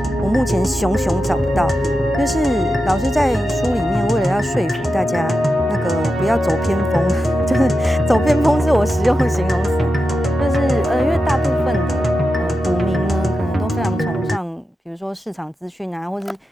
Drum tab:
HH |x--xx--xx--xx--x|x--xx--xx--xx--x|x--xx--xx--xx--x|x--xx--xx--xx--x|
CL |--x---x----x--x-|--x---x------x-x|--x---x----x--x-|--x---x------x-x|

HH |x--xx--xx--xx--x|x--xx--xx--xx--x|
CL |--x---x----x--x-|--x---x------x-x|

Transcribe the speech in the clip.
我目前熊熊找不到。就是老师在书里面为了要说服大家，那个不要走偏锋，就是走偏锋是我使用的形容词，就是呃，因为大部分的呃股民呢，可能都非常崇尚，比如说市场资讯啊，或者